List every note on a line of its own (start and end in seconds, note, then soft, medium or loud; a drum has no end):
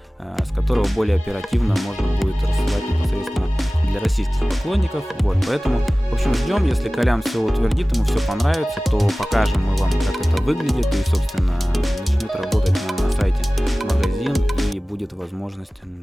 0.38 0.93 G#1 loud
0.38 5.39 G#4 medium
0.38 kick loud
0.75 0.81 B3 medium
0.75 0.81 D#4 medium
0.75 0.81 F#4 medium
0.75 0.81 G#4 medium
0.75 5.39 D#5 medium
0.84 snare loud
1.07 1.18 D#2 medium
1.44 cross-stick medium
1.53 5.39 A#5 medium
1.53 kick loud
1.67 1.74 G#2 medium
1.76 snare loud
1.99 2.17 G#1 medium
1.99 2.12 B3 medium
1.99 2.12 D#4 medium
1.99 2.12 F#4 medium
1.99 2.12 G#4 loud
2.22 2.76 G#1 loud
2.22 kick loud
2.58 3.34 B3 medium
2.58 3.34 D#4 medium
2.58 3.34 F#4 medium
2.58 3.34 G#4 medium
2.68 snare loud
2.90 3.01 D#2 medium
3.04 kick medium
3.27 cross-stick medium
3.36 3.68 G#1 medium
3.36 3.44 B3 medium
3.36 3.44 D#4 medium
3.36 3.44 F#4 medium
3.36 3.44 G#4 loud
3.36 kick loud
3.59 snare loud
3.73 3.84 D#2 medium
3.82 3.93 F#1 medium
3.82 8.34 F#4 medium
4.05 4.59 F#1 loud
4.05 kick loud
4.39 4.47 A#3 medium
4.39 4.47 D#4 medium
4.39 4.47 F#4 medium
4.39 4.47 G#4 medium
4.39 8.30 C#5 medium
4.51 snare loud
4.66 8.35 G#5 medium
4.74 4.84 C#2 medium
5.10 cross-stick medium
5.19 kick loud
5.33 5.40 F#2 loud
5.42 snare loud
5.65 5.84 F#1 medium
5.65 5.78 A#3 medium
5.65 5.78 D#4 medium
5.65 5.78 F#4 medium
5.65 5.78 G#4 loud
5.88 6.42 F#1 loud
5.88 kick loud
6.25 7.00 A#3 medium
6.25 7.01 D#4 medium
6.25 7.00 F#4 medium
6.25 7.00 G#4 medium
6.34 snare loud
6.57 6.67 C#2 medium
6.57 cross-stick medium
6.71 kick medium
6.94 cross-stick medium
7.03 kick loud
7.26 snare loud
7.48 7.64 F#1 loud
7.48 7.62 A#3 medium
7.48 7.62 D#4 medium
7.48 7.62 F#4 medium
7.48 7.62 G#4 loud
7.62 7.69 D#1 loud
7.71 8.26 G#1 loud
7.71 12.69 G#4 medium
7.71 kick loud
7.94 open hi-hat loud
8.08 8.14 B3 medium
8.08 8.13 D#4 medium
8.08 8.13 F#4 medium
8.08 8.14 G#4 medium
8.08 closed hi-hat medium
8.13 11.91 D#5 medium
8.17 8.34 C#5 medium
8.17 snare loud
8.24 12.01 A#5 medium
8.31 closed hi-hat soft
8.40 8.51 D#2 medium
8.40 open hi-hat loud
8.54 closed hi-hat medium
8.63 8.72 D#5 medium
8.77 8.83 D#5 medium
8.77 cross-stick medium
8.86 9.03 C#5 medium
8.86 kick loud
8.86 open hi-hat loud
9.00 9.07 G#2 loud
9.00 open hi-hat medium
9.09 snare loud
9.23 9.28 A#4 medium
9.23 closed hi-hat medium
9.23 high woodblock medium
9.31 9.50 G#1 medium
9.31 9.45 B3 loud
9.31 9.45 D#4 medium
9.31 9.45 F#4 medium
9.31 9.45 G#4 loud
9.31 9.41 A#4 medium
9.31 open hi-hat loud
9.46 closed hi-hat medium
9.55 10.09 G#1 loud
9.55 kick loud
9.78 open hi-hat loud
9.91 10.67 B3 medium
9.91 10.67 D#4 medium
9.91 10.67 F#4 medium
9.91 10.67 G#4 medium
9.91 closed hi-hat medium
10.00 10.17 A#4 medium
10.00 snare loud
10.14 closed hi-hat soft
10.14 high woodblock medium
10.23 10.34 D#2 medium
10.23 open hi-hat loud
10.37 kick medium
10.37 closed hi-hat medium
10.37 high woodblock medium
10.60 cross-stick medium
10.69 11.00 G#1 loud
10.69 10.77 B3 medium
10.69 10.77 D#4 medium
10.69 10.77 F#4 medium
10.69 10.77 G#4 loud
10.69 kick loud
10.69 open hi-hat loud
10.83 10.89 C#5 medium
10.83 closed hi-hat medium
10.92 snare loud
11.06 11.16 D#2 medium
11.06 closed hi-hat medium
11.15 11.25 F#1 medium
11.15 14.73 F#4 medium
11.15 open hi-hat loud
11.29 closed hi-hat medium
11.38 11.92 F#1 loud
11.38 kick loud
11.45 14.73 G#5 medium
11.61 open hi-hat loud
11.74 11.80 A#3 medium
11.74 11.80 D#4 medium
11.74 11.80 F#4 medium
11.74 11.80 G#4 medium
11.74 closed hi-hat medium
11.82 14.73 C#5 medium
11.82 12.00 C#5 medium
11.82 snare loud
11.98 closed hi-hat soft
12.06 12.17 C#2 medium
12.06 open hi-hat loud
12.20 closed hi-hat medium
12.29 12.38 D#5 medium
12.43 12.49 D#5 medium
12.43 cross-stick medium
12.52 12.69 C#5 medium
12.52 kick loud
12.52 open hi-hat loud
12.66 12.73 F#2 loud
12.66 open hi-hat medium
12.75 12.84 D#5 medium
12.75 snare loud
12.89 12.95 D#5 medium
12.89 closed hi-hat medium
12.89 high woodblock medium
12.98 13.17 F#1 medium
12.98 13.11 A#3 medium
12.98 13.11 D#4 medium
12.98 13.11 F#4 medium
12.98 13.11 G#4 loud
12.98 open hi-hat loud
13.12 closed hi-hat medium
13.21 13.75 F#1 loud
13.21 kick loud
13.44 open hi-hat loud
13.58 14.33 A#3 medium
13.58 14.33 D#4 medium
13.58 14.33 F#4 medium
13.58 14.33 G#4 medium
13.58 closed hi-hat medium
13.67 snare loud
13.81 closed hi-hat soft
13.81 high woodblock medium
13.90 14.00 C#2 medium
13.90 14.01 C#5 medium
13.90 cross-stick medium
13.90 open hi-hat loud
14.03 14.09 A#4 medium
14.03 kick medium
14.03 closed hi-hat medium
14.03 high woodblock medium
14.13 14.22 A#4 medium
14.26 cross-stick medium
14.35 14.67 F#1 loud
14.35 14.52 G#4 medium
14.35 kick loud
14.35 open hi-hat loud
14.49 closed hi-hat medium
14.49 high woodblock medium
14.58 14.67 G#4 medium
14.58 snare loud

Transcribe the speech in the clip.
э, с которого более оперативно можно будет рассылать непосредственно для российских поклонников. Вот, поэтому, в общем, ждем, если Колян все утвердит, ему все понравится, то покажем мы вам, как это выглядит, и, собственно, начнет работать на, на сайте магазин, и будет возможность,